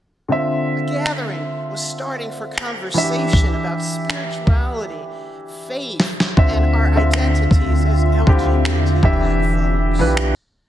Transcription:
0.28 D3 C4 F4 E5
1.06 finger snap
2.58 finger snap
2.94 E3 D4 F#4 E5
3.03 G4
3.33 kick
4.10 finger snap
4.47 kick
6.00 snare
6.20 snare
6.37 D2 D3 C4 F4 E5, kick
6.96 D3 C4 F4 E5
7.14 finger snap
7.51 D2, kick
8.27 D2 D3 C4 E4 G4, kick
8.35 F4
8.65 E2, finger snap
9.03 E1 E3 B3 D4 G4 E5, kick
9.99 B1 E3 D4 F4 B4
10.07 G4
10.17 finger snap

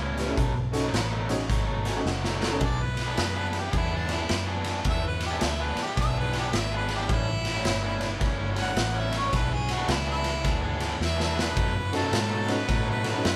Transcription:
Already playing: C#2
0.00 A2 G3 C#4 E4
0.17 A2 G3 C#4 E4 G4 B4, snare, closed hi-hat
0.27 C#4 E4 G4 A4
0.37 B1 B2 F#3 A3 D#4, kick, closed hi-hat
0.55 muted overdriven electric guitar stroke
0.72 C#4 D#4 F#4 A4, snare, closed hi-hat
0.83 B2 F#3 A3 D#4
0.93 A1, snare, closed hi-hat
1.10 B2 F#3 A3 D#4
1.29 C#4 D#4 F#4 G#4, snare, closed hi-hat
1.49 G#1 B2 F#3 A3 D#4, kick, snare, closed hi-hat
1.67 B2 F#3 A3 D#4
1.84 B2 F#3 A3 D#4 F#4 A4 G#5, snare, closed hi-hat
1.95 C#4 D#4 F#4 A4
2.06 F#1 F#5, snare
2.21 B2 F#3 A3 D#4, snare
2.40 B2 F#3 A3 D#4 F#4 A4, snare
2.51 C#4 D#4 F#4 A4
2.59 B1 E3 B3 D4 G#4, kick, ride
2.65 D5
2.78 muted overdriven electric guitar stroke
2.83 B4
2.97 snare, ride
3.06 E3 B3 D4 G#4
3.17 F#2, snare, ride
3.34 E3 B3 D4 G#4
3.53 snare, ride
3.58 G4
3.72 E2 E3 B3 D4 G#4, kick, ride
3.77 E4
3.90 E3 B3 D4 G#4
3.96 D4
4.08 E3 B3 D4 G#4, snare, ride
4.15 E4
4.29 F#2, snare, ride
4.46 E3 B3 D4 G#4
4.64 E3 B3 D4 G#4, snare, ride
4.85 E2 E3 B3 D4 G#4, kick, ride
4.89 E5
5.03 muted overdriven electric guitar stroke
5.08 B4
5.20 snare, ride
5.26 G4
5.31 E3 B3 D4 G#4
5.41 D2, snare, ride
5.46 E5
5.59 E3 B3 D4 G#4 B4
5.76 muted fingered electric bass stroke, snare, ride
5.82 G4
5.97 B1 E3 B3 D4 G#4, kick, snare, ride
6.01 E5
6.16 E3 B3 D4 G#4 B4
6.33 E3 B3 D4 G#4, snare, ride
6.39 G4
6.53 G#1, snare, ride
6.57 E5
6.72 E3 B3 D4 G#4
6.77 B4
6.89 E3 B3 D4 G#4, snare, ride
6.96 G4
7.09 A1 A2 G3 C#4 E4, kick, ride
7.13 E4
7.27 muted overdriven electric guitar stroke
7.45 snare, ride
7.54 A2 G3 C#4 E4
7.65 G1, snare, ride
7.82 A2 G3 C#4 E4
8.01 snare, ride
8.19 G1 A2 G3 C#4 E4, kick, snare, ride
8.38 A2 G3 C#4 E4
8.56 A2 G3 C#4 E4, snare, ride
8.62 F#5
8.76 A1, snare, ride
8.93 A2 G3 C#4 E4
9.00 E5
9.12 A2 G3 C#4 E4, snare, ride
9.18 C#5
9.31 B1 E3 B3 D4 G#4 B4, kick, snare, ride
9.50 G#4, muted overdriven electric guitar stroke
9.69 F#4, snare, ride
9.77 E3 B3 D4 G#4
9.88 C#2 E4, snare, ride
10.05 E3 B3 D4 G#4
10.11 E4
10.24 snare, ride
10.43 D2 E3 B3 D4 G#4, kick, snare, ride
10.61 E3 B3 D4 G#4
10.79 E3 B3 D4 G#4, snare, ride
11.00 E2, snare
11.05 E5
11.17 E3 B3 D4 G#4, snare
11.24 E5
11.34 E3 B3 D4 G#4
11.39 B4, snare
11.55 F#2 B2 F#3 A3 D#4, kick, ride
11.73 muted overdriven electric guitar stroke
11.92 C#4 D#4 F#4 A4, snare, ride
11.96 A4
12.01 B2 F#3 A3 D#4
12.12 G#2, snare, ride
12.29 B2 F#3 A3 D#4
12.47 C#4 D#4 F#4 A4, snare, ride
12.54 B4
12.68 A2 B2 F#3 A3 D#4, kick, snare, ride
12.86 B2 F#3 A3 D#4
12.90 B4
13.03 B2 F#3 A3 D#4 F#4 A4, snare, ride
13.09 B4
13.14 C#4 D#4 F#4 A4
13.25 F#2, snare, ride

